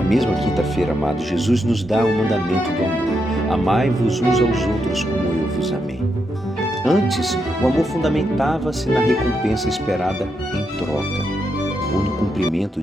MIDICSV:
0, 0, Header, 1, 6, 480
1, 0, Start_track
1, 0, Key_signature, 1, "major"
1, 0, Tempo, 598205
1, 108, Time_signature, 2, 2, 24, 8
1, 1547, Tempo, 579710
1, 7307, Tempo, 589391
1, 10240, End_track
2, 0, Start_track
2, 0, Title_t, "Violin section"
2, 0, Program_c, 0, 48
2, 110, Note_on_c, 0, 78, 70
2, 586, Note_off_c, 0, 78, 0
2, 1539, Note_on_c, 0, 81, 71
2, 1766, Note_off_c, 0, 81, 0
2, 1788, Note_on_c, 0, 79, 49
2, 2022, Note_off_c, 0, 79, 0
2, 2027, Note_on_c, 0, 78, 73
2, 2074, Note_off_c, 0, 78, 0
2, 2138, Note_on_c, 0, 74, 67
2, 2254, Note_on_c, 0, 76, 70
2, 2258, Note_off_c, 0, 74, 0
2, 2497, Note_off_c, 0, 76, 0
2, 2499, Note_on_c, 0, 69, 65
2, 2965, Note_off_c, 0, 69, 0
2, 3452, Note_on_c, 0, 78, 78
2, 3518, Note_off_c, 0, 78, 0
2, 3702, Note_on_c, 0, 76, 50
2, 3939, Note_off_c, 0, 76, 0
2, 3941, Note_on_c, 0, 74, 55
2, 4673, Note_off_c, 0, 74, 0
2, 5395, Note_on_c, 0, 81, 75
2, 5621, Note_off_c, 0, 81, 0
2, 5636, Note_on_c, 0, 79, 55
2, 5872, Note_on_c, 0, 78, 63
2, 5873, Note_off_c, 0, 79, 0
2, 6108, Note_on_c, 0, 76, 65
2, 6115, Note_off_c, 0, 78, 0
2, 6348, Note_on_c, 0, 69, 62
2, 6351, Note_off_c, 0, 76, 0
2, 6825, Note_off_c, 0, 69, 0
2, 7307, Note_on_c, 0, 81, 71
2, 7531, Note_off_c, 0, 81, 0
2, 7547, Note_on_c, 0, 79, 59
2, 7792, Note_off_c, 0, 79, 0
2, 7798, Note_on_c, 0, 78, 48
2, 8285, Note_off_c, 0, 78, 0
2, 8287, Note_on_c, 0, 86, 62
2, 8352, Note_off_c, 0, 86, 0
2, 8529, Note_on_c, 0, 90, 53
2, 8645, Note_off_c, 0, 90, 0
2, 8651, Note_on_c, 0, 86, 60
2, 8768, Note_off_c, 0, 86, 0
2, 8768, Note_on_c, 0, 88, 63
2, 8833, Note_off_c, 0, 88, 0
2, 9007, Note_on_c, 0, 86, 66
2, 9238, Note_off_c, 0, 86, 0
2, 9243, Note_on_c, 0, 83, 66
2, 9360, Note_off_c, 0, 83, 0
2, 9366, Note_on_c, 0, 84, 60
2, 9478, Note_on_c, 0, 86, 58
2, 9480, Note_off_c, 0, 84, 0
2, 9595, Note_off_c, 0, 86, 0
2, 9595, Note_on_c, 0, 84, 68
2, 9950, Note_off_c, 0, 84, 0
2, 10185, Note_on_c, 0, 86, 79
2, 10240, Note_off_c, 0, 86, 0
2, 10240, End_track
3, 0, Start_track
3, 0, Title_t, "Violin section"
3, 0, Program_c, 1, 48
3, 0, Note_on_c, 1, 67, 51
3, 0, Note_on_c, 1, 76, 51
3, 111, Note_off_c, 1, 76, 0
3, 112, Note_off_c, 1, 67, 0
3, 116, Note_on_c, 1, 69, 58
3, 120, Note_on_c, 1, 66, 58
3, 217, Note_off_c, 1, 66, 0
3, 226, Note_off_c, 1, 69, 0
3, 226, Note_on_c, 1, 62, 53
3, 227, Note_on_c, 1, 66, 51
3, 343, Note_off_c, 1, 66, 0
3, 350, Note_off_c, 1, 62, 0
3, 353, Note_on_c, 1, 66, 52
3, 353, Note_on_c, 1, 69, 52
3, 464, Note_off_c, 1, 66, 0
3, 472, Note_on_c, 1, 62, 56
3, 474, Note_off_c, 1, 69, 0
3, 474, Note_on_c, 1, 66, 50
3, 582, Note_off_c, 1, 66, 0
3, 592, Note_on_c, 1, 66, 48
3, 592, Note_on_c, 1, 69, 55
3, 594, Note_off_c, 1, 62, 0
3, 701, Note_off_c, 1, 66, 0
3, 706, Note_off_c, 1, 69, 0
3, 710, Note_on_c, 1, 66, 46
3, 712, Note_on_c, 1, 62, 45
3, 820, Note_off_c, 1, 66, 0
3, 826, Note_on_c, 1, 69, 52
3, 830, Note_on_c, 1, 66, 48
3, 835, Note_off_c, 1, 62, 0
3, 938, Note_off_c, 1, 66, 0
3, 945, Note_on_c, 1, 62, 44
3, 948, Note_on_c, 1, 66, 48
3, 952, Note_off_c, 1, 69, 0
3, 1071, Note_off_c, 1, 62, 0
3, 1072, Note_off_c, 1, 66, 0
3, 1541, Note_on_c, 1, 81, 75
3, 1607, Note_off_c, 1, 81, 0
3, 1788, Note_on_c, 1, 79, 63
3, 2022, Note_off_c, 1, 79, 0
3, 2023, Note_on_c, 1, 78, 88
3, 2141, Note_off_c, 1, 78, 0
3, 2141, Note_on_c, 1, 74, 63
3, 2189, Note_off_c, 1, 74, 0
3, 2263, Note_on_c, 1, 76, 71
3, 2496, Note_off_c, 1, 76, 0
3, 2498, Note_on_c, 1, 69, 70
3, 2965, Note_off_c, 1, 69, 0
3, 3453, Note_on_c, 1, 78, 79
3, 3519, Note_off_c, 1, 78, 0
3, 3694, Note_on_c, 1, 76, 56
3, 3760, Note_off_c, 1, 76, 0
3, 3937, Note_on_c, 1, 74, 65
3, 4656, Note_off_c, 1, 74, 0
3, 5394, Note_on_c, 1, 81, 69
3, 5620, Note_off_c, 1, 81, 0
3, 5633, Note_on_c, 1, 79, 59
3, 5876, Note_off_c, 1, 79, 0
3, 5883, Note_on_c, 1, 78, 73
3, 6113, Note_on_c, 1, 76, 71
3, 6115, Note_off_c, 1, 78, 0
3, 6353, Note_off_c, 1, 76, 0
3, 6356, Note_on_c, 1, 69, 62
3, 6829, Note_off_c, 1, 69, 0
3, 7310, Note_on_c, 1, 81, 71
3, 7532, Note_off_c, 1, 81, 0
3, 7546, Note_on_c, 1, 79, 62
3, 7787, Note_off_c, 1, 79, 0
3, 7796, Note_on_c, 1, 78, 59
3, 8274, Note_off_c, 1, 78, 0
3, 8283, Note_on_c, 1, 74, 51
3, 8349, Note_off_c, 1, 74, 0
3, 8534, Note_on_c, 1, 78, 51
3, 8648, Note_off_c, 1, 78, 0
3, 8652, Note_on_c, 1, 74, 50
3, 8768, Note_off_c, 1, 74, 0
3, 8770, Note_on_c, 1, 76, 65
3, 9001, Note_off_c, 1, 76, 0
3, 9007, Note_on_c, 1, 74, 53
3, 9072, Note_off_c, 1, 74, 0
3, 9246, Note_on_c, 1, 71, 58
3, 9359, Note_off_c, 1, 71, 0
3, 9365, Note_on_c, 1, 72, 52
3, 9411, Note_off_c, 1, 72, 0
3, 9483, Note_on_c, 1, 74, 59
3, 9596, Note_off_c, 1, 74, 0
3, 9603, Note_on_c, 1, 72, 52
3, 9947, Note_off_c, 1, 72, 0
3, 10186, Note_on_c, 1, 74, 65
3, 10240, Note_off_c, 1, 74, 0
3, 10240, End_track
4, 0, Start_track
4, 0, Title_t, "Cello section"
4, 0, Program_c, 2, 48
4, 0, Note_on_c, 2, 55, 62
4, 107, Note_off_c, 2, 55, 0
4, 114, Note_on_c, 2, 54, 66
4, 598, Note_off_c, 2, 54, 0
4, 1553, Note_on_c, 2, 69, 86
4, 1774, Note_off_c, 2, 69, 0
4, 1791, Note_on_c, 2, 67, 78
4, 2027, Note_on_c, 2, 66, 95
4, 2028, Note_off_c, 2, 67, 0
4, 2146, Note_off_c, 2, 66, 0
4, 2147, Note_on_c, 2, 62, 82
4, 2265, Note_off_c, 2, 62, 0
4, 2267, Note_on_c, 2, 64, 88
4, 2503, Note_off_c, 2, 64, 0
4, 2503, Note_on_c, 2, 57, 93
4, 2977, Note_off_c, 2, 57, 0
4, 3455, Note_on_c, 2, 66, 109
4, 3680, Note_off_c, 2, 66, 0
4, 3693, Note_on_c, 2, 64, 81
4, 3939, Note_off_c, 2, 64, 0
4, 3942, Note_on_c, 2, 62, 68
4, 4673, Note_off_c, 2, 62, 0
4, 5393, Note_on_c, 2, 69, 87
4, 5460, Note_off_c, 2, 69, 0
4, 5639, Note_on_c, 2, 67, 74
4, 5874, Note_off_c, 2, 67, 0
4, 5877, Note_on_c, 2, 66, 85
4, 6117, Note_off_c, 2, 66, 0
4, 6122, Note_on_c, 2, 64, 73
4, 6353, Note_off_c, 2, 64, 0
4, 6357, Note_on_c, 2, 57, 73
4, 6423, Note_off_c, 2, 57, 0
4, 6529, Note_on_c, 2, 59, 63
4, 6605, Note_off_c, 2, 59, 0
4, 6605, Note_on_c, 2, 57, 63
4, 6675, Note_on_c, 2, 55, 64
4, 6680, Note_off_c, 2, 57, 0
4, 6751, Note_on_c, 2, 57, 66
4, 6752, Note_off_c, 2, 55, 0
4, 6827, Note_off_c, 2, 57, 0
4, 7309, Note_on_c, 2, 69, 98
4, 7532, Note_off_c, 2, 69, 0
4, 7546, Note_on_c, 2, 67, 69
4, 7611, Note_off_c, 2, 67, 0
4, 7796, Note_on_c, 2, 66, 65
4, 8511, Note_off_c, 2, 66, 0
4, 8765, Note_on_c, 2, 43, 53
4, 9681, Note_off_c, 2, 43, 0
4, 9710, Note_on_c, 2, 38, 62
4, 10240, Note_off_c, 2, 38, 0
4, 10240, End_track
5, 0, Start_track
5, 0, Title_t, "Viola section"
5, 0, Program_c, 3, 48
5, 0, Note_on_c, 3, 52, 53
5, 0, Note_on_c, 3, 60, 52
5, 102, Note_on_c, 3, 54, 56
5, 106, Note_on_c, 3, 62, 61
5, 107, Note_off_c, 3, 52, 0
5, 108, Note_off_c, 3, 60, 0
5, 219, Note_off_c, 3, 54, 0
5, 221, Note_off_c, 3, 62, 0
5, 224, Note_on_c, 3, 66, 54
5, 225, Note_on_c, 3, 57, 53
5, 349, Note_off_c, 3, 66, 0
5, 350, Note_off_c, 3, 57, 0
5, 350, Note_on_c, 3, 54, 52
5, 352, Note_on_c, 3, 62, 49
5, 473, Note_off_c, 3, 54, 0
5, 474, Note_off_c, 3, 62, 0
5, 476, Note_on_c, 3, 66, 52
5, 478, Note_on_c, 3, 57, 47
5, 596, Note_off_c, 3, 66, 0
5, 597, Note_off_c, 3, 57, 0
5, 600, Note_on_c, 3, 62, 54
5, 601, Note_on_c, 3, 54, 51
5, 710, Note_off_c, 3, 62, 0
5, 711, Note_off_c, 3, 54, 0
5, 722, Note_on_c, 3, 66, 49
5, 723, Note_on_c, 3, 57, 50
5, 837, Note_on_c, 3, 62, 54
5, 839, Note_on_c, 3, 54, 49
5, 840, Note_off_c, 3, 66, 0
5, 841, Note_off_c, 3, 57, 0
5, 956, Note_on_c, 3, 57, 46
5, 958, Note_off_c, 3, 62, 0
5, 959, Note_off_c, 3, 54, 0
5, 960, Note_on_c, 3, 66, 51
5, 1076, Note_off_c, 3, 57, 0
5, 1078, Note_off_c, 3, 66, 0
5, 1081, Note_on_c, 3, 62, 58
5, 1082, Note_on_c, 3, 59, 54
5, 1145, Note_off_c, 3, 62, 0
5, 1146, Note_off_c, 3, 59, 0
5, 1310, Note_on_c, 3, 59, 44
5, 1310, Note_on_c, 3, 62, 48
5, 1374, Note_off_c, 3, 59, 0
5, 1375, Note_off_c, 3, 62, 0
5, 1552, Note_on_c, 3, 62, 51
5, 1554, Note_on_c, 3, 59, 51
5, 1619, Note_off_c, 3, 62, 0
5, 1621, Note_off_c, 3, 59, 0
5, 1789, Note_on_c, 3, 62, 50
5, 1790, Note_on_c, 3, 59, 52
5, 1855, Note_off_c, 3, 62, 0
5, 1856, Note_off_c, 3, 59, 0
5, 2027, Note_on_c, 3, 55, 58
5, 2027, Note_on_c, 3, 60, 61
5, 2093, Note_off_c, 3, 55, 0
5, 2093, Note_off_c, 3, 60, 0
5, 2257, Note_on_c, 3, 55, 55
5, 2259, Note_on_c, 3, 60, 54
5, 2324, Note_off_c, 3, 55, 0
5, 2325, Note_off_c, 3, 60, 0
5, 2496, Note_on_c, 3, 62, 63
5, 2497, Note_on_c, 3, 54, 64
5, 2562, Note_off_c, 3, 62, 0
5, 2563, Note_off_c, 3, 54, 0
5, 2735, Note_on_c, 3, 54, 68
5, 2737, Note_on_c, 3, 62, 62
5, 2802, Note_off_c, 3, 54, 0
5, 2803, Note_off_c, 3, 62, 0
5, 2967, Note_on_c, 3, 62, 71
5, 2968, Note_on_c, 3, 55, 74
5, 3194, Note_off_c, 3, 55, 0
5, 3209, Note_on_c, 3, 54, 73
5, 3417, Note_off_c, 3, 62, 0
5, 3447, Note_off_c, 3, 54, 0
5, 3451, Note_on_c, 3, 52, 62
5, 3451, Note_on_c, 3, 57, 63
5, 3929, Note_off_c, 3, 52, 0
5, 3939, Note_off_c, 3, 57, 0
5, 3939, Note_on_c, 3, 55, 55
5, 3942, Note_on_c, 3, 59, 52
5, 4417, Note_off_c, 3, 55, 0
5, 4422, Note_on_c, 3, 54, 49
5, 4426, Note_on_c, 3, 57, 50
5, 4429, Note_off_c, 3, 59, 0
5, 4747, Note_off_c, 3, 54, 0
5, 4749, Note_off_c, 3, 57, 0
5, 4917, Note_on_c, 3, 55, 57
5, 4918, Note_on_c, 3, 59, 60
5, 4966, Note_off_c, 3, 55, 0
5, 4967, Note_off_c, 3, 59, 0
5, 5039, Note_on_c, 3, 59, 44
5, 5041, Note_on_c, 3, 55, 43
5, 5087, Note_off_c, 3, 59, 0
5, 5089, Note_off_c, 3, 55, 0
5, 5156, Note_on_c, 3, 50, 47
5, 5160, Note_on_c, 3, 55, 42
5, 5205, Note_off_c, 3, 50, 0
5, 5208, Note_off_c, 3, 55, 0
5, 5274, Note_on_c, 3, 55, 64
5, 5276, Note_on_c, 3, 59, 63
5, 5324, Note_off_c, 3, 55, 0
5, 5325, Note_off_c, 3, 59, 0
5, 5403, Note_on_c, 3, 55, 50
5, 5404, Note_on_c, 3, 59, 48
5, 5450, Note_off_c, 3, 55, 0
5, 5451, Note_off_c, 3, 59, 0
5, 5520, Note_on_c, 3, 50, 50
5, 5522, Note_on_c, 3, 55, 53
5, 5568, Note_off_c, 3, 50, 0
5, 5569, Note_off_c, 3, 55, 0
5, 5640, Note_on_c, 3, 59, 75
5, 5641, Note_on_c, 3, 55, 70
5, 5688, Note_off_c, 3, 59, 0
5, 5689, Note_off_c, 3, 55, 0
5, 5758, Note_on_c, 3, 55, 53
5, 5760, Note_on_c, 3, 59, 56
5, 5807, Note_off_c, 3, 55, 0
5, 5808, Note_off_c, 3, 59, 0
5, 5878, Note_on_c, 3, 55, 60
5, 5881, Note_on_c, 3, 60, 57
5, 5926, Note_off_c, 3, 55, 0
5, 5929, Note_off_c, 3, 60, 0
5, 5995, Note_on_c, 3, 60, 56
5, 5997, Note_on_c, 3, 55, 56
5, 6044, Note_off_c, 3, 60, 0
5, 6045, Note_off_c, 3, 55, 0
5, 6118, Note_on_c, 3, 52, 49
5, 6118, Note_on_c, 3, 55, 52
5, 6165, Note_off_c, 3, 52, 0
5, 6165, Note_off_c, 3, 55, 0
5, 6234, Note_on_c, 3, 55, 67
5, 6234, Note_on_c, 3, 60, 71
5, 6282, Note_off_c, 3, 55, 0
5, 6282, Note_off_c, 3, 60, 0
5, 6356, Note_on_c, 3, 54, 55
5, 6356, Note_on_c, 3, 62, 48
5, 6403, Note_off_c, 3, 54, 0
5, 6403, Note_off_c, 3, 62, 0
5, 6469, Note_on_c, 3, 57, 56
5, 6472, Note_on_c, 3, 50, 53
5, 6517, Note_off_c, 3, 57, 0
5, 6519, Note_off_c, 3, 50, 0
5, 6588, Note_on_c, 3, 62, 74
5, 6590, Note_on_c, 3, 54, 74
5, 6636, Note_off_c, 3, 62, 0
5, 6638, Note_off_c, 3, 54, 0
5, 6706, Note_on_c, 3, 62, 61
5, 6707, Note_on_c, 3, 54, 63
5, 6754, Note_off_c, 3, 62, 0
5, 6755, Note_off_c, 3, 54, 0
5, 6822, Note_on_c, 3, 55, 84
5, 6824, Note_on_c, 3, 62, 81
5, 6871, Note_off_c, 3, 55, 0
5, 6872, Note_off_c, 3, 62, 0
5, 6939, Note_on_c, 3, 62, 54
5, 6940, Note_on_c, 3, 55, 53
5, 6989, Note_off_c, 3, 62, 0
5, 6990, Note_off_c, 3, 55, 0
5, 7061, Note_on_c, 3, 59, 56
5, 7062, Note_on_c, 3, 50, 50
5, 7110, Note_off_c, 3, 59, 0
5, 7111, Note_off_c, 3, 50, 0
5, 7186, Note_on_c, 3, 62, 67
5, 7187, Note_on_c, 3, 55, 73
5, 7234, Note_off_c, 3, 62, 0
5, 7236, Note_off_c, 3, 55, 0
5, 7302, Note_on_c, 3, 55, 56
5, 7304, Note_on_c, 3, 64, 57
5, 7351, Note_off_c, 3, 55, 0
5, 7353, Note_off_c, 3, 64, 0
5, 7419, Note_on_c, 3, 60, 60
5, 7421, Note_on_c, 3, 52, 54
5, 7469, Note_off_c, 3, 60, 0
5, 7471, Note_off_c, 3, 52, 0
5, 7546, Note_on_c, 3, 64, 76
5, 7549, Note_on_c, 3, 55, 63
5, 7595, Note_off_c, 3, 64, 0
5, 7597, Note_off_c, 3, 55, 0
5, 7667, Note_on_c, 3, 55, 52
5, 7670, Note_on_c, 3, 64, 50
5, 7716, Note_off_c, 3, 55, 0
5, 7719, Note_off_c, 3, 64, 0
5, 7789, Note_on_c, 3, 54, 56
5, 7789, Note_on_c, 3, 66, 57
5, 7839, Note_off_c, 3, 54, 0
5, 7839, Note_off_c, 3, 66, 0
5, 7915, Note_on_c, 3, 66, 41
5, 7917, Note_on_c, 3, 54, 45
5, 7964, Note_off_c, 3, 66, 0
5, 7965, Note_off_c, 3, 54, 0
5, 8040, Note_on_c, 3, 50, 42
5, 8042, Note_on_c, 3, 62, 37
5, 8088, Note_off_c, 3, 50, 0
5, 8090, Note_off_c, 3, 62, 0
5, 8162, Note_on_c, 3, 66, 54
5, 8164, Note_on_c, 3, 54, 60
5, 8210, Note_off_c, 3, 66, 0
5, 8212, Note_off_c, 3, 54, 0
5, 8285, Note_on_c, 3, 54, 44
5, 8285, Note_on_c, 3, 66, 35
5, 8333, Note_off_c, 3, 54, 0
5, 8333, Note_off_c, 3, 66, 0
5, 8404, Note_on_c, 3, 62, 40
5, 8405, Note_on_c, 3, 50, 42
5, 8453, Note_off_c, 3, 50, 0
5, 8453, Note_off_c, 3, 62, 0
5, 8525, Note_on_c, 3, 54, 53
5, 8525, Note_on_c, 3, 66, 54
5, 8573, Note_off_c, 3, 54, 0
5, 8573, Note_off_c, 3, 66, 0
5, 8641, Note_on_c, 3, 54, 40
5, 8642, Note_on_c, 3, 66, 44
5, 8689, Note_off_c, 3, 54, 0
5, 8690, Note_off_c, 3, 66, 0
5, 8760, Note_on_c, 3, 67, 49
5, 8764, Note_on_c, 3, 62, 46
5, 8873, Note_off_c, 3, 67, 0
5, 8875, Note_off_c, 3, 62, 0
5, 8883, Note_on_c, 3, 59, 41
5, 8886, Note_on_c, 3, 71, 44
5, 8995, Note_on_c, 3, 67, 42
5, 8997, Note_on_c, 3, 62, 43
5, 9003, Note_off_c, 3, 59, 0
5, 9004, Note_off_c, 3, 71, 0
5, 9118, Note_off_c, 3, 67, 0
5, 9118, Note_on_c, 3, 59, 41
5, 9119, Note_off_c, 3, 62, 0
5, 9122, Note_on_c, 3, 71, 45
5, 9239, Note_off_c, 3, 59, 0
5, 9240, Note_on_c, 3, 62, 43
5, 9241, Note_off_c, 3, 71, 0
5, 9242, Note_on_c, 3, 67, 44
5, 9350, Note_off_c, 3, 62, 0
5, 9351, Note_off_c, 3, 67, 0
5, 9358, Note_on_c, 3, 71, 45
5, 9361, Note_on_c, 3, 59, 44
5, 9473, Note_on_c, 3, 67, 49
5, 9474, Note_on_c, 3, 62, 47
5, 9477, Note_off_c, 3, 71, 0
5, 9478, Note_off_c, 3, 59, 0
5, 9590, Note_on_c, 3, 71, 46
5, 9591, Note_on_c, 3, 59, 44
5, 9593, Note_off_c, 3, 62, 0
5, 9593, Note_off_c, 3, 67, 0
5, 9708, Note_on_c, 3, 54, 55
5, 9709, Note_on_c, 3, 66, 46
5, 9711, Note_off_c, 3, 59, 0
5, 9711, Note_off_c, 3, 71, 0
5, 9820, Note_off_c, 3, 54, 0
5, 9821, Note_off_c, 3, 66, 0
5, 9824, Note_on_c, 3, 69, 46
5, 9826, Note_on_c, 3, 57, 51
5, 9941, Note_on_c, 3, 54, 48
5, 9942, Note_on_c, 3, 66, 51
5, 9947, Note_off_c, 3, 69, 0
5, 9948, Note_off_c, 3, 57, 0
5, 10058, Note_on_c, 3, 57, 51
5, 10060, Note_on_c, 3, 69, 46
5, 10064, Note_off_c, 3, 54, 0
5, 10065, Note_off_c, 3, 66, 0
5, 10178, Note_on_c, 3, 66, 52
5, 10181, Note_on_c, 3, 54, 49
5, 10182, Note_off_c, 3, 57, 0
5, 10183, Note_off_c, 3, 69, 0
5, 10240, Note_off_c, 3, 54, 0
5, 10240, Note_off_c, 3, 66, 0
5, 10240, End_track
6, 0, Start_track
6, 0, Title_t, "Double bass section"
6, 0, Program_c, 4, 48
6, 0, Note_on_c, 4, 36, 75
6, 101, Note_off_c, 4, 36, 0
6, 112, Note_on_c, 4, 38, 65
6, 915, Note_off_c, 4, 38, 0
6, 1079, Note_on_c, 4, 31, 64
6, 1492, Note_off_c, 4, 31, 0
6, 1548, Note_on_c, 4, 31, 58
6, 1970, Note_off_c, 4, 31, 0
6, 2027, Note_on_c, 4, 40, 70
6, 2446, Note_off_c, 4, 40, 0
6, 2501, Note_on_c, 4, 38, 75
6, 2920, Note_off_c, 4, 38, 0
6, 2975, Note_on_c, 4, 35, 75
6, 3421, Note_off_c, 4, 35, 0
6, 3458, Note_on_c, 4, 36, 66
6, 3942, Note_off_c, 4, 36, 0
6, 3945, Note_on_c, 4, 38, 58
6, 4422, Note_off_c, 4, 38, 0
6, 4432, Note_on_c, 4, 38, 49
6, 4745, Note_off_c, 4, 38, 0
6, 4914, Note_on_c, 4, 43, 66
6, 4963, Note_off_c, 4, 43, 0
6, 5037, Note_on_c, 4, 43, 51
6, 5086, Note_off_c, 4, 43, 0
6, 5158, Note_on_c, 4, 43, 46
6, 5207, Note_off_c, 4, 43, 0
6, 5283, Note_on_c, 4, 43, 63
6, 5331, Note_off_c, 4, 43, 0
6, 5402, Note_on_c, 4, 43, 44
6, 5450, Note_off_c, 4, 43, 0
6, 5529, Note_on_c, 4, 43, 48
6, 5575, Note_off_c, 4, 43, 0
6, 5640, Note_on_c, 4, 43, 68
6, 5688, Note_off_c, 4, 43, 0
6, 5764, Note_on_c, 4, 43, 49
6, 5811, Note_off_c, 4, 43, 0
6, 5882, Note_on_c, 4, 40, 64
6, 5930, Note_off_c, 4, 40, 0
6, 6003, Note_on_c, 4, 40, 52
6, 6050, Note_off_c, 4, 40, 0
6, 6125, Note_on_c, 4, 40, 48
6, 6171, Note_off_c, 4, 40, 0
6, 6243, Note_on_c, 4, 40, 69
6, 6289, Note_off_c, 4, 40, 0
6, 6362, Note_on_c, 4, 38, 46
6, 6408, Note_off_c, 4, 38, 0
6, 6478, Note_on_c, 4, 38, 60
6, 6524, Note_off_c, 4, 38, 0
6, 6599, Note_on_c, 4, 38, 75
6, 6645, Note_off_c, 4, 38, 0
6, 6713, Note_on_c, 4, 38, 53
6, 6760, Note_off_c, 4, 38, 0
6, 6830, Note_on_c, 4, 35, 74
6, 6877, Note_off_c, 4, 35, 0
6, 6955, Note_on_c, 4, 35, 57
6, 7001, Note_off_c, 4, 35, 0
6, 7071, Note_on_c, 4, 35, 58
6, 7118, Note_off_c, 4, 35, 0
6, 7191, Note_on_c, 4, 35, 77
6, 7238, Note_off_c, 4, 35, 0
6, 7314, Note_on_c, 4, 36, 47
6, 7360, Note_off_c, 4, 36, 0
6, 7429, Note_on_c, 4, 36, 57
6, 7477, Note_off_c, 4, 36, 0
6, 7553, Note_on_c, 4, 36, 65
6, 7600, Note_off_c, 4, 36, 0
6, 7680, Note_on_c, 4, 36, 41
6, 7727, Note_off_c, 4, 36, 0
6, 7802, Note_on_c, 4, 38, 61
6, 7850, Note_off_c, 4, 38, 0
6, 7920, Note_on_c, 4, 38, 44
6, 7968, Note_off_c, 4, 38, 0
6, 8049, Note_on_c, 4, 38, 39
6, 8095, Note_off_c, 4, 38, 0
6, 8163, Note_on_c, 4, 38, 59
6, 8211, Note_off_c, 4, 38, 0
6, 8291, Note_on_c, 4, 38, 38
6, 8338, Note_off_c, 4, 38, 0
6, 8410, Note_on_c, 4, 38, 42
6, 8457, Note_off_c, 4, 38, 0
6, 8529, Note_on_c, 4, 38, 57
6, 8576, Note_off_c, 4, 38, 0
6, 8648, Note_on_c, 4, 38, 36
6, 8695, Note_off_c, 4, 38, 0
6, 8773, Note_on_c, 4, 31, 51
6, 9685, Note_off_c, 4, 31, 0
6, 9713, Note_on_c, 4, 38, 61
6, 10240, Note_off_c, 4, 38, 0
6, 10240, End_track
0, 0, End_of_file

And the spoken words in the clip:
mesma quinta-feira, amado, Jesus nos dá o mandamento do amor: Amai-vos uns aos outros como eu vos amei. Antes, o amor fundamentava-se na recompensa esperada em troca ou no cumprimento